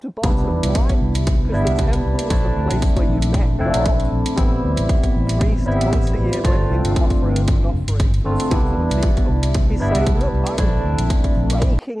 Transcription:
0.23 0.44 C2 medium
0.23 1.50 G3 medium
0.23 1.50 B3 medium
0.23 1.51 D4 medium
0.23 1.51 E4 medium
0.23 kick loud
0.23 closed hi-hat medium
0.49 0.60 E2 medium
0.63 0.72 C2 medium
0.63 closed hi-hat soft
0.75 kick loud
0.75 closed hi-hat medium
0.89 kick medium
0.89 closed hi-hat soft
1.01 1.48 C2 medium
1.15 closed hi-hat soft
1.27 kick loud
1.27 closed hi-hat medium
1.52 1.63 G1 medium
1.52 2.27 G3 medium
1.52 2.28 B3 medium
1.52 2.28 D4 medium
1.52 2.28 E4 medium
1.67 2.00 C2 medium
1.67 closed hi-hat soft
1.79 kick loud
1.79 closed hi-hat medium
1.93 closed hi-hat soft
2.05 2.15 C2 medium
2.19 closed hi-hat soft
2.30 2.50 A#1 medium
2.30 3.57 A3 medium
2.30 3.57 C4 medium
2.30 3.57 D4 medium
2.30 3.58 E4 medium
2.30 kick loud
2.30 closed hi-hat medium
2.56 2.67 D2 medium
2.71 2.79 A#1 medium
2.71 closed hi-hat soft
2.82 kick loud
2.82 closed hi-hat medium
2.96 kick medium
2.96 closed hi-hat soft
3.08 3.55 A#1 medium
3.22 closed hi-hat soft
3.34 kick loud
3.34 closed hi-hat medium
3.59 3.70 F1 medium
3.59 4.34 A3 medium
3.59 4.34 C4 medium
3.59 4.35 D4 medium
3.59 4.35 E4 medium
3.74 4.07 A#1 medium
3.74 closed hi-hat soft
3.86 kick loud
3.86 closed hi-hat medium
4.00 closed hi-hat soft
4.12 4.22 A#1 medium
4.26 closed hi-hat soft
4.36 4.57 A1 medium
4.36 5.63 G3 medium
4.36 5.64 B3 medium
4.36 5.64 C4 medium
4.36 5.64 E4 medium
4.36 kick loud
4.36 closed hi-hat medium
4.64 4.74 D2 medium
4.77 4.86 A1 medium
4.77 closed hi-hat soft
4.89 kick loud
4.89 closed hi-hat medium
5.03 kick medium
5.03 closed hi-hat soft
5.15 5.62 A1 medium
5.29 closed hi-hat soft
5.41 kick loud
5.41 closed hi-hat medium
5.66 5.77 G1 medium
5.66 6.41 G3 medium
5.66 6.42 B3 medium
5.66 6.42 C4 medium
5.66 6.42 E4 medium
5.81 6.14 A1 medium
5.81 closed hi-hat soft
5.93 kick loud
5.93 closed hi-hat medium
6.07 closed hi-hat soft
6.18 6.29 A1 medium
6.33 closed hi-hat soft
6.43 6.64 G1 medium
6.43 7.70 A3 medium
6.43 7.71 C4 medium
6.43 7.71 D4 medium
6.43 7.71 F4 medium
6.43 kick loud
6.43 closed hi-hat medium
6.70 6.81 C2 medium
6.84 6.93 G1 medium
6.84 closed hi-hat soft
6.96 kick loud
6.96 closed hi-hat medium
7.10 kick medium
7.10 closed hi-hat soft
7.22 7.69 G1 medium
7.36 closed hi-hat soft
7.48 kick loud
7.48 closed hi-hat medium
7.74 7.84 F1 medium
7.88 8.21 G1 medium
7.88 closed hi-hat soft
8.00 kick loud
8.00 closed hi-hat medium
8.14 closed hi-hat soft
8.25 8.36 G1 medium
8.25 8.48 A3 medium
8.25 8.49 C4 medium
8.25 8.49 D4 medium
8.25 8.49 F4 medium
8.40 closed hi-hat soft
8.50 8.71 C2 medium
8.50 9.77 G3 medium
8.50 9.78 B3 medium
8.50 9.78 D4 medium
8.50 9.78 E4 medium
8.50 kick loud
8.50 closed hi-hat medium
8.77 8.88 E2 medium
8.91 9.00 C2 medium
8.91 closed hi-hat soft
9.03 kick loud
9.03 closed hi-hat medium
9.17 kick medium
9.17 closed hi-hat soft
9.29 9.76 C2 medium
9.43 closed hi-hat soft
9.54 kick loud
9.54 closed hi-hat medium
9.80 9.91 G1 medium
9.80 10.55 G3 medium
9.80 10.55 B3 medium
9.80 10.56 D4 medium
9.80 10.56 E4 medium
9.95 10.28 C2 medium
9.95 closed hi-hat soft
10.07 kick loud
10.07 closed hi-hat medium
10.21 closed hi-hat soft
10.33 10.43 C2 medium
10.46 closed hi-hat soft
10.58 10.78 A#1 medium
10.58 11.79 A3 medium
10.58 11.79 C4 medium
10.58 11.79 D4 medium
10.58 11.79 E4 loud
10.58 kick loud
10.58 closed hi-hat medium
10.84 10.95 D2 medium
10.98 11.07 A#1 medium
10.98 closed hi-hat soft
11.10 kick loud
11.10 closed hi-hat medium
11.24 kick medium
11.24 closed hi-hat soft
11.36 11.79 A#1 medium
11.50 closed hi-hat soft
11.62 kick loud
11.62 closed hi-hat medium

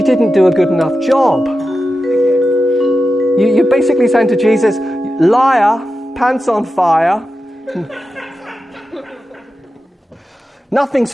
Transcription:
0.00 1.32 C#4 medium
0.00 0.59 E4 soft
0.00 0.24 C#5 soft
0.00 0.11 D#5 medium
0.24 0.81 C#5 soft
0.59 1.17 E4 soft
0.95 1.32 D#5 soft
1.32 2.77 C#4 medium
1.67 2.27 F#4 soft
2.04 2.65 B4 medium
2.42 3.05 F#4 soft
2.80 4.40 C#4 soft
3.20 3.86 B4 soft
3.59 4.27 F#4 soft
4.03 4.44 B4 soft
4.44 8.56 C#4 soft
4.44 8.56 G#4 soft
4.44 8.57 E5 soft
4.44 8.57 G#5 soft

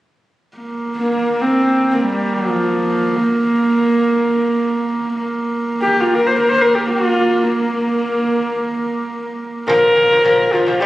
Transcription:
0.57 5.14 A#3 medium
0.96 1.42 A#3 medium
1.41 1.91 C4 medium
1.91 2.05 A#3 medium
1.91 1.93 C4 medium
2.05 2.35 G3 medium
2.34 3.18 F3 medium
3.16 5.24 A#3 medium
5.14 9.73 A#3 medium
5.82 6.02 G4 medium
6.00 6.16 F4 medium
6.15 6.28 A#4 medium
6.26 6.37 C5 medium
6.39 6.50 A#4 medium
6.49 6.63 C5 medium
6.61 6.76 A#4 medium
6.75 6.87 G4 medium
6.90 7.45 F4 medium
7.43 9.09 A#3 medium
9.68 9.90 A#2 medium
9.68 9.91 F3 medium
9.68 10.54 A#4 loud
9.96 10.07 A#2 medium
9.96 10.08 F3 medium
10.11 10.22 A#2 medium
10.11 10.23 F3 medium
10.24 10.47 A#2 medium
10.24 10.47 F3 medium
10.53 10.64 A#2 medium
10.53 10.65 F3 medium
10.53 10.81 F4 medium
10.67 10.78 A#2 medium
10.67 10.79 F3 medium
10.80 10.86 C3 medium
10.80 10.86 G3 medium
10.80 10.86 G4 medium

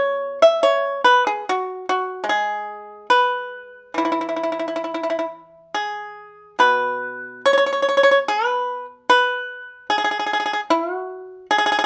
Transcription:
0.00 1.43 B2 soft
0.00 0.38 C#5 medium
0.42 0.60 E5 medium
0.63 1.00 C#5 medium
1.04 1.22 B4 medium
1.27 1.44 G#4 medium
1.49 1.85 F#4 medium
1.89 2.24 F#4 medium
2.24 4.84 G#3 soft
2.29 3.06 G#4 medium
3.10 3.91 B4 medium
3.94 6.59 E3 soft
3.94 4.03 E4 medium
4.05 4.11 E4 soft
4.12 4.18 E4 soft
4.21 4.27 E4 soft
4.29 4.35 E4 soft
4.36 4.42 E4 soft
4.43 4.50 E4 soft
4.52 4.58 E4 soft
4.59 4.66 E4 soft
4.68 4.74 E4 soft
4.76 4.82 E4 soft
4.84 4.91 E4 soft
4.94 5.00 E4 soft
5.03 5.09 E4 soft
5.10 5.16 E4 soft
5.19 5.24 E4 soft
5.74 6.55 G#4 medium
6.59 9.09 B2 soft
6.59 7.40 B4 medium
7.46 7.52 C#5 medium
7.53 7.56 C#5 medium
7.58 7.65 C#5 medium
7.66 7.71 C#5 soft
7.73 7.80 C#5 soft
7.82 7.87 C#5 soft
7.89 7.96 C#5 soft
7.97 8.02 C#5 soft
8.03 8.10 C#5 medium
8.11 8.18 C#5 soft
8.28 8.85 B4 medium
9.10 9.86 B4 medium
9.90 9.96 G#4 medium
9.98 10.03 G#4 soft
10.04 10.10 G#4 soft
10.11 10.17 G#4 soft
10.19 10.25 G#4 soft
10.26 10.32 G#4 soft
10.33 10.39 G#4 soft
10.40 10.44 G#4 soft
10.46 10.52 G#4 soft
10.53 10.60 G#4 soft
10.70 10.93 E4 medium
10.93 11.46 F#4 medium
11.51 11.57 G#4 medium
11.58 11.64 G#4 medium
11.66 11.71 G#4 medium
11.72 11.77 G#4 medium
11.79 11.83 G#4 medium

